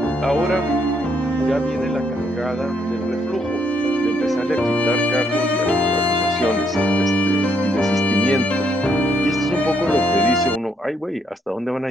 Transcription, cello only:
0.35 0.69 D#4 medium
0.68 1.04 D4 medium
1.02 1.75 C4 medium
1.76 2.16 A#3 medium
2.14 3.42 A3 medium
3.42 4.23 D4 medium
4.21 4.60 C4 medium
4.59 5.32 D4 loud
5.31 5.69 D#4 medium
5.68 6.43 F4 loud
6.42 6.75 D#4 medium
6.75 7.46 D4 medium
7.44 7.82 C4 medium
7.80 8.52 D4 medium
8.51 8.85 C4 medium
8.86 9.56 D4 medium
9.55 9.91 D#4 medium
9.89 10.56 F4 medium

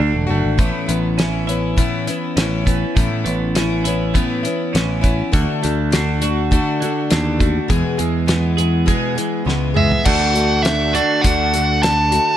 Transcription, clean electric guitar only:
0.00 0.59 D3 medium
0.00 0.30 A3 medium
0.00 0.59 D4 medium
0.00 0.59 F#4 medium
0.30 0.88 A3 medium
0.60 2.08 A2 medium
0.88 1.76 B3 medium
1.18 2.35 C#4 medium
1.47 2.96 E4 medium
1.78 2.65 B3 medium
2.08 3.56 E3 medium
2.37 3.54 C#4 medium
2.66 3.23 B3 medium
2.95 4.44 A2 medium
3.25 4.13 B3 medium
3.55 4.72 C#4 medium
3.84 5.33 E4 medium
4.14 5.02 B3 medium
4.44 5.33 E3 medium
4.73 5.33 C#4 medium
5.03 5.33 B3 medium
5.34 6.79 D3 medium
5.63 6.51 A3 medium
5.93 7.09 D4 medium
6.22 7.70 F#4 medium
6.52 7.39 A3 medium
6.80 7.69 D3 medium
7.11 7.70 D4 medium
7.40 7.70 A3 medium
7.69 9.17 E2 medium
7.98 8.87 G#3 medium
8.27 9.45 B3 medium
8.57 10.06 G#4 medium
8.88 9.74 G#3 medium
9.18 10.05 E3 medium
9.47 10.06 B3 medium
9.76 10.06 G#3 medium
10.06 10.93 D3 medium
10.06 10.94 A3 medium
10.06 10.94 D4 medium
10.06 10.93 F#4 medium
10.93 12.36 D3 medium
10.93 12.36 A3 medium
10.93 12.36 D4 medium
10.93 12.36 F#4 medium

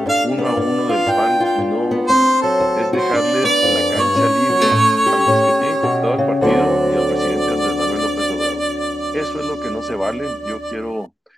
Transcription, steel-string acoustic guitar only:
0.06 0.53 G2 medium
0.06 1.07 D4 medium
0.38 1.90 B3 medium
0.57 1.04 G2 medium
0.89 1.39 F4 medium
1.06 1.54 G2 medium
1.06 2.07 D4 medium
1.40 2.08 F4 medium
1.58 2.06 G2 medium
1.91 2.08 B3 medium
2.09 2.57 D2 medium
2.09 3.10 C4 medium
2.44 3.13 F#3 medium
2.60 3.08 D2 medium
2.93 3.10 F#4 medium
3.13 3.61 G2 medium
3.13 4.15 D4 medium
3.44 4.14 B3 medium
3.63 3.95 F2 medium
3.96 4.16 G2 medium
4.15 4.66 A2 medium
4.15 5.26 C#4 medium
4.50 4.61 F#3 medium
4.61 6.41 A3 soft
4.72 5.22 A2 medium
5.06 5.62 G4 medium
5.26 5.79 A2 medium
5.26 6.39 C#4 medium
5.63 6.39 G4 medium
5.83 6.18 B2 medium
6.18 6.41 C#3 medium
6.41 10.90 D2 medium
6.41 10.91 D3 medium
6.41 10.93 F#3 medium
6.47 10.96 C4 medium
6.47 10.97 F#4 medium

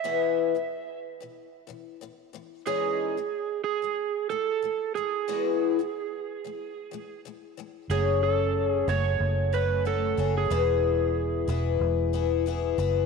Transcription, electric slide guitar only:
0.00 1.00 E5 medium
2.67 3.63 G#4 medium
3.64 4.29 G#4 medium
4.30 4.95 A4 medium
4.95 7.20 G#4 medium
7.91 8.23 G#4 medium
8.23 8.70 A4 medium
8.70 8.90 G#4 medium
8.89 9.55 C#5 medium
9.54 9.87 B4 medium
9.87 10.37 A4 medium
10.38 11.63 G#4 medium

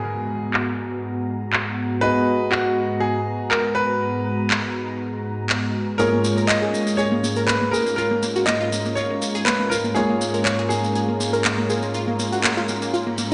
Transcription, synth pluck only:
5.99 6.09 G#4 medium
6.13 6.21 A#3 medium
6.24 6.33 A#3 medium
6.37 6.46 A#4 medium
6.49 6.58 A#3 medium
6.62 6.70 G#4 medium
6.74 6.83 A#3 medium
6.87 6.95 A#3 medium
6.99 7.08 G#4 medium
7.12 7.20 A#3 medium
7.23 7.33 A#3 medium
7.37 7.45 A#4 medium
7.48 7.57 A#3 medium
7.61 7.70 A#3 medium
7.73 7.82 G#4 medium
7.86 7.94 A#3 medium
7.98 8.07 F4 medium
8.11 8.19 A#3 medium
8.23 8.32 A#3 medium
8.36 8.44 F#4 medium
8.47 8.57 A#3 medium
8.61 8.69 F4 medium
8.72 8.81 A#3 medium
8.85 8.93 A#3 medium
8.97 9.06 F4 medium
9.10 9.18 A#3 medium
9.22 9.31 A#3 medium
9.35 9.43 G#4 loud
9.47 9.56 A#3 medium
9.60 9.68 A#3 medium
9.71 9.81 F4 medium
9.84 9.93 A#3 medium
9.96 10.05 G#4 loud
10.09 10.17 A#3 medium
10.21 10.30 A#3 medium
10.34 10.42 A#4 medium
10.46 10.55 A#3 medium
10.59 10.67 G#4 medium
10.71 10.80 A#3 medium
10.84 10.92 A#3 medium
10.95 11.05 G#4 loud
11.08 11.17 A#3 medium
11.20 11.29 A#3 medium
11.33 11.41 A#4 medium
11.45 11.54 A#3 medium
11.58 11.66 A#3 medium
11.70 11.79 G#4 medium
11.83 11.91 A#3 medium
11.94 12.04 F4 loud
12.08 12.16 A#3 medium
12.19 12.28 A#3 medium
12.32 12.41 F#4 medium
12.44 12.53 A#3 medium
12.57 12.65 F4 medium
12.69 12.78 A#3 medium
12.82 12.90 A#3 medium
12.94 13.03 F4 medium
13.07 13.15 A#3 medium
13.18 13.28 A#3 medium

